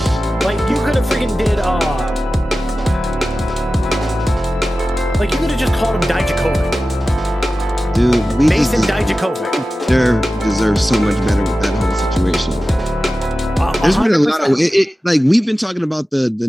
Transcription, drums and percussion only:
0.06 kick loud
0.06 closed hi-hat loud
0.06 closed hi-hat medium
0.23 closed hi-hat medium
0.41 snare loud
0.41 closed hi-hat medium
0.41 closed hi-hat loud
0.50 snare soft
0.58 kick medium
0.58 closed hi-hat medium
0.68 snare soft
0.68 closed hi-hat soft
0.76 closed hi-hat medium
0.76 closed hi-hat loud
0.94 kick loud
0.94 closed hi-hat medium
1.03 closed hi-hat soft
1.11 snare loud
1.11 closed hi-hat loud
1.11 closed hi-hat medium
1.29 closed hi-hat medium
1.29 open hi-hat medium
1.38 snare soft
1.46 kick loud
1.46 closed hi-hat medium
1.56 snare medium
1.64 closed hi-hat medium
1.81 snare loud
1.81 closed hi-hat medium
1.90 closed hi-hat soft
1.98 closed hi-hat medium
2.08 closed hi-hat soft
2.16 closed hi-hat medium
2.33 kick loud
2.33 closed hi-hat medium
2.51 snare loud
2.51 closed hi-hat medium
2.51 open hi-hat medium
2.69 cross-stick soft
2.69 closed hi-hat medium
2.69 open hi-hat medium
2.77 snare medium
2.86 kick loud
2.86 closed hi-hat medium
3.04 closed hi-hat medium
3.13 closed hi-hat soft
3.21 snare loud
3.21 closed hi-hat medium
3.30 snare soft
3.30 closed hi-hat soft
3.39 kick medium
3.39 closed hi-hat medium
3.48 snare soft
3.48 closed hi-hat soft
3.56 closed hi-hat medium
3.74 kick loud
3.74 closed hi-hat medium
3.83 closed hi-hat soft
3.91 snare loud
3.91 closed hi-hat medium
4.01 snare loud
4.01 closed hi-hat medium
4.09 closed hi-hat medium
4.09 open hi-hat medium
4.19 snare soft
4.27 kick loud
4.27 closed hi-hat medium
4.27 closed hi-hat loud
4.36 snare soft
4.44 closed hi-hat medium
4.62 snare loud
4.62 closed hi-hat medium
4.71 closed hi-hat soft
4.79 closed hi-hat medium
4.89 closed hi-hat soft
4.97 closed hi-hat medium
5.14 kick loud
5.14 closed hi-hat medium
5.32 snare loud
5.32 closed hi-hat medium
5.32 open hi-hat medium
5.49 cross-stick soft
5.49 closed hi-hat medium
5.49 open hi-hat medium
5.59 snare medium
5.66 kick loud
5.66 closed hi-hat medium
5.84 closed hi-hat medium
6.02 snare loud
6.02 closed hi-hat medium
6.11 snare soft
6.20 kick medium
6.20 closed hi-hat medium
6.29 snare soft
6.29 closed hi-hat soft
6.37 closed hi-hat medium
6.55 kick loud
6.55 closed hi-hat medium
6.64 closed hi-hat soft
6.72 snare loud
6.72 closed hi-hat medium
6.72 closed hi-hat loud
6.90 closed hi-hat medium
6.90 open hi-hat medium
6.99 snare soft
7.08 kick loud
7.08 closed hi-hat medium
7.17 snare soft
7.25 closed hi-hat medium
7.43 snare loud
7.43 closed hi-hat loud
7.43 closed hi-hat medium
7.53 closed hi-hat soft
7.60 closed hi-hat medium
7.69 closed hi-hat soft
7.78 closed hi-hat medium
7.78 closed hi-hat loud
7.95 kick loud
7.95 closed hi-hat medium
8.13 snare loud
8.13 closed hi-hat loud
8.13 open hi-hat medium
8.30 cross-stick soft
8.30 closed hi-hat medium
8.30 open hi-hat medium
8.39 snare medium
8.48 kick loud
8.48 closed hi-hat medium
8.48 closed hi-hat loud
8.65 closed hi-hat medium
8.75 closed hi-hat soft
8.82 snare loud
8.82 closed hi-hat loud
8.92 cross-stick medium
8.92 snare soft
8.92 closed hi-hat soft
9.00 kick medium
9.00 closed hi-hat medium
9.10 snare soft
9.10 closed hi-hat soft
9.18 closed hi-hat medium
9.18 closed hi-hat loud
9.35 closed hi-hat medium
9.45 cross-stick soft
9.45 closed hi-hat soft
9.53 snare loud
9.53 closed hi-hat loud
9.53 closed hi-hat medium
9.62 closed hi-hat soft
9.70 closed hi-hat medium
9.70 open hi-hat medium
9.80 snare loud
9.80 closed hi-hat medium
9.88 kick loud
9.88 closed hi-hat medium
9.88 closed hi-hat loud
9.98 snare soft
10.06 closed hi-hat medium
10.23 snare loud
10.23 closed hi-hat medium
10.23 closed hi-hat loud
10.32 closed hi-hat soft
10.40 closed hi-hat medium
10.50 closed hi-hat soft
10.58 closed hi-hat loud
10.76 kick loud
10.76 closed hi-hat medium
10.93 snare loud
10.93 closed hi-hat loud
10.93 open hi-hat medium
11.11 cross-stick soft
11.11 closed hi-hat medium
11.11 open hi-hat medium
11.21 snare medium
11.28 kick loud
11.28 closed hi-hat medium
11.28 closed hi-hat loud
11.46 closed hi-hat medium
11.63 snare loud
11.63 closed hi-hat medium
11.63 closed hi-hat loud
11.73 snare soft
11.81 kick medium
11.81 closed hi-hat medium
11.90 snare soft
11.90 closed hi-hat soft
11.99 closed hi-hat loud
11.99 closed hi-hat medium
12.16 kick loud
12.16 closed hi-hat medium
12.26 closed hi-hat soft
12.34 snare loud
12.34 closed hi-hat loud
12.34 closed hi-hat medium
12.51 closed hi-hat medium
12.51 open hi-hat medium
12.60 snare soft
12.69 kick loud
12.69 closed hi-hat medium
12.78 snare medium
12.86 closed hi-hat medium
13.04 snare loud
13.04 closed hi-hat medium
13.04 closed hi-hat loud
13.13 closed hi-hat soft
13.21 closed hi-hat medium
13.31 closed hi-hat soft
13.39 closed hi-hat loud
13.39 closed hi-hat medium
13.56 kick loud
13.56 closed hi-hat medium
13.74 snare loud
13.74 closed hi-hat medium
13.74 open hi-hat medium
13.92 cross-stick soft
13.92 closed hi-hat medium
13.92 open hi-hat medium

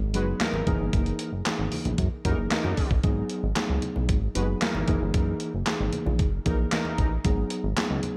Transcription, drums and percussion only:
0.14 closed hi-hat medium
0.14 muted conga medium
0.40 snare loud
0.40 clap medium
0.40 closed hi-hat medium
0.40 high conga medium
0.54 high conga medium
0.67 kick medium
0.67 closed hi-hat medium
0.67 high conga medium
0.93 kick loud
0.93 closed hi-hat medium
0.93 muted conga medium
1.06 closed hi-hat medium
1.19 closed hi-hat medium
1.45 snare loud
1.45 clap loud
1.45 closed hi-hat loud
1.45 high conga medium
1.72 open hi-hat medium
1.72 low conga medium
1.85 closed hi-hat medium
1.85 low conga medium
1.98 kick loud
1.98 closed hi-hat medium
1.98 muted conga soft
2.25 kick medium
2.25 closed hi-hat medium
2.25 muted conga soft
2.51 snare loud
2.51 clap medium
2.51 closed hi-hat medium
2.51 high conga medium
2.64 high conga medium
2.77 kick medium
2.77 open hi-hat medium
2.77 high conga medium
2.91 kick medium
3.03 kick loud
3.03 closed hi-hat medium
3.03 muted conga medium
3.30 closed hi-hat medium
3.56 snare loud
3.56 clap medium
3.56 closed hi-hat loud
3.56 high conga medium
3.82 closed hi-hat medium
3.82 muted conga soft
3.82 low conga medium
3.96 low conga medium
4.09 kick loud
4.09 closed hi-hat medium
4.09 muted conga medium
4.35 closed hi-hat medium
4.35 muted conga medium
4.61 snare loud
4.61 clap medium
4.61 closed hi-hat loud
4.61 high conga medium
4.75 high conga medium
4.87 kick medium
4.87 closed hi-hat medium
4.87 high conga medium
5.14 kick loud
5.14 closed hi-hat medium
5.14 muted conga medium
5.40 closed hi-hat medium
5.66 snare loud
5.66 clap loud
5.66 closed hi-hat loud
5.66 high conga medium
5.93 closed hi-hat medium
5.93 muted conga soft
5.93 low conga medium
6.07 low conga medium
6.19 kick loud
6.19 closed hi-hat medium
6.19 muted conga medium
6.46 kick medium
6.46 closed hi-hat medium
6.46 muted conga soft
6.71 snare loud
6.71 clap medium
6.71 closed hi-hat medium
6.71 high conga medium
6.85 high conga medium
6.98 kick loud
6.98 closed hi-hat medium
6.98 high conga medium
7.25 kick loud
7.25 closed hi-hat medium
7.25 muted conga medium
7.50 closed hi-hat medium
7.77 snare loud
7.77 clap loud
7.77 closed hi-hat medium
7.77 high conga medium
8.03 closed hi-hat medium
8.03 muted conga soft
8.03 low conga medium

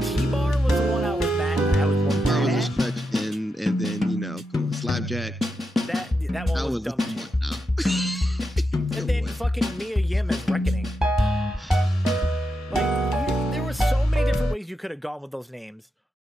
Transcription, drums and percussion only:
0.00 snare soft
0.18 hi-hat pedal medium
0.18 ride medium
0.53 ride soft
0.69 ride medium
1.22 hi-hat pedal medium
1.22 ride medium
1.57 ride soft
1.74 ride medium
2.09 snare medium
2.26 hi-hat pedal medium
2.26 ride medium
2.62 ride soft
2.79 snare loud
2.96 snare soft
3.14 snare medium
3.31 hi-hat pedal medium
3.66 high tom loud
3.84 snare medium
4.02 high tom medium
4.37 hi-hat pedal medium
4.54 mid tom loud
4.72 snare soft
4.89 floor tom medium
5.41 snare medium
5.41 hi-hat pedal soft
5.59 snare soft
5.76 snare medium
5.93 snare medium
6.11 kick medium
6.29 high tom medium
6.46 kick medium
6.46 hi-hat pedal medium
6.99 snare loud
7.16 snare soft
7.34 kick medium
7.51 snare soft
7.51 hi-hat pedal medium
7.68 kick medium
7.85 high tom loud
8.04 high tom soft
8.21 kick medium
8.39 snare soft
8.56 kick medium
8.56 hi-hat pedal medium
8.73 mid tom loud
8.91 snare soft
9.09 kick medium
9.26 snare soft
9.44 kick medium
9.61 snare medium
9.61 hi-hat pedal medium
9.78 snare soft
9.96 kick medium
10.13 kick medium
10.30 snare loud
10.48 high tom loud
10.66 kick medium
10.66 hi-hat pedal medium
10.84 snare soft
11.01 kick medium
11.18 kick medium
11.18 crash medium
11.71 hi-hat pedal soft
11.71 ride medium
12.06 snare medium
12.06 ride medium
12.75 hi-hat pedal soft
12.75 ride medium
13.12 ride soft
13.28 ride medium
13.81 hi-hat pedal medium
13.81 ride medium
14.34 ride soft

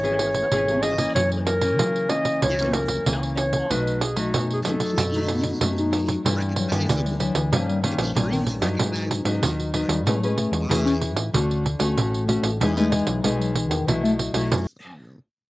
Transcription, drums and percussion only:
0.05 pandeiro soft
0.19 pandeiro medium
0.34 pandeiro medium
0.52 pandeiro medium
0.68 pandeiro soft
0.83 pandeiro medium
0.98 pandeiro medium
1.16 pandeiro medium
1.32 pandeiro soft
1.47 pandeiro medium
1.61 pandeiro medium
1.79 pandeiro medium
1.96 pandeiro soft
2.09 pandeiro medium
2.25 pandeiro medium
2.42 pandeiro medium
2.59 pandeiro soft
2.73 pandeiro medium
2.88 pandeiro medium
3.06 pandeiro medium
3.23 pandeiro soft
3.37 pandeiro medium
3.53 pandeiro medium
3.71 pandeiro medium
3.87 pandeiro soft
4.01 pandeiro medium
4.16 pandeiro medium
4.34 pandeiro medium
4.50 pandeiro soft
4.65 pandeiro medium
4.80 pandeiro medium
4.98 pandeiro medium
5.14 pandeiro soft
5.28 pandeiro medium
5.43 pandeiro medium
5.61 pandeiro medium
5.78 pandeiro soft
5.93 pandeiro medium
6.08 pandeiro medium
6.26 pandeiro medium
6.42 pandeiro soft
6.56 pandeiro medium
6.72 pandeiro medium
6.89 pandeiro medium
7.06 pandeiro soft
7.20 pandeiro medium
7.35 pandeiro medium
7.53 pandeiro medium
7.69 pandeiro soft
7.84 pandeiro medium
7.98 pandeiro medium
8.16 pandeiro medium
8.33 pandeiro soft
8.47 pandeiro medium
8.62 pandeiro medium
8.79 pandeiro medium
8.96 pandeiro soft
9.11 pandeiro medium
9.25 pandeiro medium
9.43 pandeiro medium
9.60 pandeiro soft
9.74 pandeiro medium
9.89 pandeiro medium
10.07 pandeiro medium
10.23 pandeiro soft
10.38 pandeiro medium
10.53 pandeiro medium
10.71 pandeiro medium
10.87 pandeiro soft
11.01 pandeiro medium
11.16 pandeiro medium
11.34 pandeiro medium
11.51 pandeiro soft
11.66 pandeiro medium
11.80 pandeiro medium
11.98 pandeiro medium
12.14 pandeiro soft
12.29 pandeiro medium
12.43 pandeiro medium
12.61 pandeiro medium
12.77 pandeiro soft
12.92 pandeiro medium
13.07 pandeiro medium
13.24 pandeiro medium
13.41 pandeiro soft
13.55 pandeiro medium
13.71 pandeiro medium
13.88 pandeiro medium
14.05 pandeiro soft
14.19 pandeiro medium
14.34 pandeiro medium
14.52 pandeiro medium

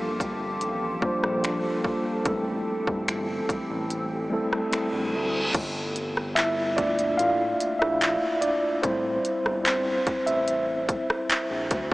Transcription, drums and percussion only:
0.20 kick medium
0.20 closed hi-hat medium
0.61 closed hi-hat medium
1.02 kick medium
1.24 cross-stick medium
1.44 finger snap loud
1.44 closed hi-hat medium
1.84 kick medium
2.25 kick loud
2.25 closed hi-hat medium
2.87 kick loud
3.08 finger snap loud
3.08 closed hi-hat medium
3.49 kick medium
3.49 closed hi-hat medium
3.90 closed hi-hat medium
4.53 cross-stick medium
4.73 finger snap loud
4.73 closed hi-hat medium
5.54 kick loud
5.54 closed hi-hat medium
5.54 crash loud
5.96 closed hi-hat medium
6.17 cross-stick medium
6.37 clap loud
6.37 closed hi-hat medium
6.78 kick medium
6.78 closed hi-hat medium
6.99 closed hi-hat soft
7.19 closed hi-hat medium
7.60 closed hi-hat medium
7.82 cross-stick loud
8.02 clap loud
8.02 closed hi-hat medium
8.42 closed hi-hat medium
8.83 kick loud
8.83 closed hi-hat medium
9.25 closed hi-hat medium
9.46 cross-stick medium
9.66 clap loud
9.66 closed hi-hat medium
10.07 kick medium
10.07 closed hi-hat medium
10.27 closed hi-hat medium
10.48 closed hi-hat medium
10.89 kick loud
10.89 closed hi-hat medium
11.10 cross-stick loud
11.30 clap loud
11.30 closed hi-hat medium
11.71 kick medium
11.71 closed hi-hat medium

